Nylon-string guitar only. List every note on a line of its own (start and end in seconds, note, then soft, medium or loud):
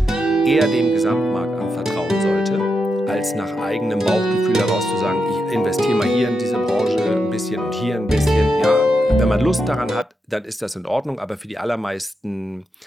0.08 1.06 E3 medium
0.59 1.39 D4 soft
0.59 1.39 E4 soft
0.59 1.39 G4 medium
1.09 2.06 B2 medium
1.60 2.00 D4 soft
1.60 2.00 E4 soft
1.60 2.00 G4 medium
2.10 3.05 G3 medium
2.58 3.37 G4 soft
2.58 3.37 A4 soft
2.58 3.37 B4 soft
3.08 4.03 D3 medium
3.57 3.96 G4 soft
3.57 3.97 A4 soft
3.57 3.97 B4 medium
4.07 5.03 F#3 medium
4.56 5.35 E4 soft
4.56 5.35 F#4 soft
4.56 5.36 A#4 medium
5.07 6.02 C#3 medium
5.56 5.95 E4 soft
5.56 5.95 F#4 soft
5.56 5.95 A#4 medium
6.04 7.02 B3 medium
6.53 7.36 F#4 soft
6.53 7.36 B4 soft
6.53 7.37 D#5 soft
7.05 8.06 F#3 soft
7.57 7.98 F#4 soft
7.57 7.98 B4 soft
7.57 7.99 D#5 soft
8.09 9.06 D3 medium
8.59 9.39 C4 soft
8.59 9.39 D4 soft
8.59 9.39 F#4 soft
9.09 10.02 A3 medium
9.58 9.98 C4 soft
9.58 9.98 D4 soft
9.58 9.98 F#4 soft